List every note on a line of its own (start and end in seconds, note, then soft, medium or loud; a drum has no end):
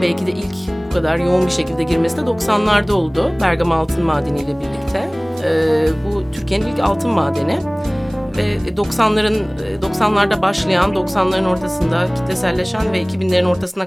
0.00 0.39 F#2 loud
0.00 0.90 F#3 medium
0.00 0.64 A#3 medium
0.00 0.21 C#4 loud
0.00 0.64 E4 medium
0.00 0.64 G#4 medium
0.17 0.43 G#3 medium
0.17 closed hi-hat soft
0.17 shaker soft
0.42 0.66 F#2 medium
0.42 cross-stick soft
0.42 closed hi-hat soft
0.42 shaker medium
0.67 0.90 C#2 medium
0.67 1.38 A#3 medium
0.67 1.38 E4 medium
0.67 1.38 G#4 medium
0.67 kick soft
0.67 closed hi-hat soft
0.67 shaker soft
0.91 1.87 C#2 medium
0.91 1.88 C#3 soft
0.91 kick medium
0.91 cross-stick medium
0.91 closed hi-hat soft
0.91 shaker medium
1.17 1.71 C4 loud
1.17 closed hi-hat soft
1.17 shaker soft
1.41 1.73 A#3 medium
1.41 1.74 E4 medium
1.41 1.74 G#4 medium
1.41 closed hi-hat soft
1.41 shaker medium
1.66 2.18 B3 loud
1.66 kick soft
1.66 closed hi-hat soft
1.66 shaker soft
1.91 2.37 F2 medium
1.91 2.88 F3 medium
1.91 2.23 A3 medium
1.91 2.24 E4 medium
1.91 2.24 G4 medium
1.91 kick medium
1.91 cross-stick medium
1.91 closed hi-hat soft
1.91 shaker medium
2.16 2.47 A3 medium
2.16 closed hi-hat soft
2.16 shaker soft
2.41 2.64 F2 medium
2.41 3.11 A3 soft
2.41 3.11 E4 medium
2.41 3.11 G4 medium
2.41 closed hi-hat soft
2.41 shaker medium
2.45 2.66 C4 medium
2.65 2.89 C2 medium
2.65 2.81 A3 medium
2.65 kick soft
2.65 cross-stick medium
2.65 closed hi-hat soft
2.65 shaker soft
2.89 3.85 C2 medium
2.89 3.87 C3 medium
2.89 kick medium
2.89 closed hi-hat soft
2.89 shaker medium
3.14 3.85 A3 medium
3.14 3.85 E4 medium
3.14 3.85 G4 medium
3.14 closed hi-hat soft
3.14 shaker soft
3.39 cross-stick medium
3.39 closed hi-hat soft
3.39 shaker medium
3.64 kick soft
3.64 closed hi-hat soft
3.64 shaker soft
3.88 4.35 C#2 medium
3.88 4.86 C#3 medium
3.88 4.39 G3 medium
3.88 4.38 B3 medium
3.88 4.39 E4 medium
3.88 kick medium
3.88 closed hi-hat soft
3.88 shaker medium
4.13 4.44 B3 medium
4.13 closed hi-hat soft
4.13 shaker soft
4.37 4.62 C#2 medium
4.37 cross-stick medium
4.37 closed hi-hat soft
4.37 shaker medium
4.43 5.16 C#4 medium
4.62 4.87 C#2 medium
4.62 5.09 A#3 medium
4.62 5.09 E4 medium
4.62 5.09 G4 medium
4.62 kick soft
4.62 closed hi-hat soft
4.62 shaker soft
4.87 5.83 F#2 loud
4.87 5.85 F#3 medium
4.87 kick medium
4.87 cross-stick medium
4.87 closed hi-hat soft
4.87 shaker medium
5.12 5.83 A#3 medium
5.12 5.43 B3 medium
5.12 5.83 E4 medium
5.12 5.84 G4 medium
5.12 closed hi-hat soft
5.12 shaker soft
5.37 closed hi-hat soft
5.37 shaker medium
5.42 5.65 A#3 medium
5.61 kick soft
5.61 closed hi-hat soft
5.61 shaker soft
5.66 5.88 A#3 medium
5.87 6.33 B1 medium
5.87 6.84 B2 medium
5.87 6.58 E3 medium
5.87 6.58 A3 medium
5.87 6.58 D4 medium
5.87 kick medium
5.87 cross-stick medium
5.87 closed hi-hat soft
5.87 shaker medium
6.11 closed hi-hat soft
6.11 shaker soft
6.36 6.60 B1 medium
6.36 closed hi-hat soft
6.36 shaker medium
6.60 6.85 F#2 medium
6.60 7.31 E3 medium
6.60 7.32 A3 medium
6.60 7.32 D4 medium
6.60 6.91 D4 medium
6.60 kick soft
6.60 cross-stick medium
6.60 closed hi-hat soft
6.60 shaker soft
6.86 7.81 F#2 loud
6.86 7.83 F#2 medium
6.86 kick medium
6.86 closed hi-hat soft
6.86 shaker medium
6.90 7.62 E4 medium
7.11 closed hi-hat soft
7.11 shaker soft
7.35 7.82 E3 soft
7.35 7.82 A3 soft
7.35 7.82 D4 medium
7.35 cross-stick medium
7.35 closed hi-hat soft
7.35 shaker medium
7.60 7.91 D4 medium
7.60 kick soft
7.60 closed hi-hat soft
7.60 shaker soft
7.84 8.31 G1 medium
7.84 8.82 G2 medium
7.84 8.31 F3 medium
7.84 8.31 A#3 medium
7.84 8.31 D4 medium
7.84 kick medium
7.84 closed hi-hat soft
7.84 shaker medium
7.90 8.12 C4 medium
8.10 8.27 C4 medium
8.10 closed hi-hat soft
8.10 shaker soft
8.34 8.58 G1 medium
8.34 8.67 F3 medium
8.34 8.67 A#3 soft
8.34 8.67 D4 soft
8.34 cross-stick medium
8.34 closed hi-hat soft
8.34 shaker medium
8.59 8.83 D2 medium
8.59 kick soft
8.59 closed hi-hat soft
8.59 shaker soft
8.84 9.79 C2 medium
8.84 9.81 C3 medium
8.84 9.16 E3 medium
8.84 9.16 A#3 medium
8.84 9.17 D4 medium
8.84 kick medium
8.84 cross-stick medium
8.84 closed hi-hat soft
8.84 shaker medium
9.08 closed hi-hat soft
9.08 shaker soft
9.33 9.79 E3 medium
9.33 9.80 A#3 medium
9.33 9.79 D4 medium
9.33 closed hi-hat soft
9.33 shaker medium
9.58 kick soft
9.58 closed hi-hat soft
9.58 shaker soft
9.83 10.29 D2 medium
9.83 10.80 D3 medium
9.83 10.32 F#3 medium
9.83 10.33 B3 medium
9.83 10.33 E4 medium
9.83 kick medium
9.83 cross-stick medium
9.83 closed hi-hat soft
9.83 shaker medium
9.89 10.12 F#4 medium
10.08 10.38 G4 loud
10.08 closed hi-hat soft
10.08 shaker soft
10.33 10.56 D2 medium
10.33 10.59 E4 medium
10.33 closed hi-hat soft
10.33 shaker medium
10.57 10.80 A1 medium
10.57 11.28 F#3 medium
10.57 11.28 B3 medium
10.57 10.87 D#4 medium
10.57 11.28 E4 medium
10.57 kick soft
10.57 cross-stick medium
10.57 closed hi-hat soft
10.57 shaker soft
10.82 11.77 A1 loud
10.82 11.79 A2 medium
10.82 11.11 D4 medium
10.82 kick medium
10.82 closed hi-hat soft
10.82 shaker medium
11.07 11.37 C#4 medium
11.07 closed hi-hat soft
11.07 shaker soft
11.31 11.65 F#3 medium
11.31 11.65 B3 medium
11.31 11.65 E4 medium
11.31 cross-stick medium
11.31 closed hi-hat soft
11.31 shaker medium
11.35 11.58 E4 medium
11.56 kick soft
11.56 closed hi-hat soft
11.56 shaker soft
11.60 11.88 D4 loud
11.81 12.27 B1 medium
11.81 12.78 B2 medium
11.81 11.96 F#3 medium
11.81 11.96 A3 medium
11.81 11.96 D#4 medium
11.81 kick medium
11.81 closed hi-hat soft
11.81 shaker medium
11.86 12.08 D#4 loud
12.06 12.27 F#3 medium
12.06 12.27 A3 medium
12.06 12.37 C#4 medium
12.06 12.28 D#4 medium
12.06 closed hi-hat soft
12.06 shaker soft
12.30 12.54 B1 medium
12.30 12.63 F#3 medium
12.30 12.63 A3 medium
12.30 12.63 D#4 medium
12.30 cross-stick medium
12.30 closed hi-hat soft
12.30 shaker medium
12.36 12.58 B3 medium
12.55 12.78 F#2 medium
12.55 kick soft
12.55 closed hi-hat soft
12.55 shaker soft
12.60 12.81 A#3 medium
12.80 13.64 F#2 medium
12.80 13.12 F#3 soft
12.80 13.13 A3 medium
12.80 13.13 D#4 medium
12.80 kick medium
12.80 cross-stick medium
12.80 closed hi-hat soft
12.80 shaker medium
12.85 12.98 A3 medium
13.04 closed hi-hat soft
13.04 shaker soft
13.29 13.64 F#3 medium
13.29 13.64 A3 medium
13.29 13.64 D#4 medium
13.29 closed hi-hat soft
13.29 shaker medium
13.54 kick soft
13.54 closed hi-hat soft
13.54 shaker soft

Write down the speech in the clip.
belki de ilk bu kadar yoğun bir şekilde girmesi de 90'larda oldu. Bergama Altın Madeni ile birlikte. Ee, bu Türkiye'nin ilk altın madeni. Ve 90'ların 90'larda başlayan, 90'ların ortasında kitleselleşen ve 2000'lerin ortasına